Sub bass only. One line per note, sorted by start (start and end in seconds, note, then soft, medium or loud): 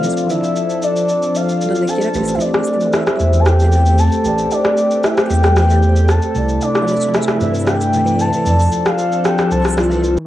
2.14 2.37 A1 loud
3.20 4.09 E2 loud
4.25 4.47 A1 loud
5.30 6.20 E2 medium
6.35 6.58 C2 loud
7.41 8.30 G2 loud
8.46 8.68 F2 loud
9.51 10.19 C2 medium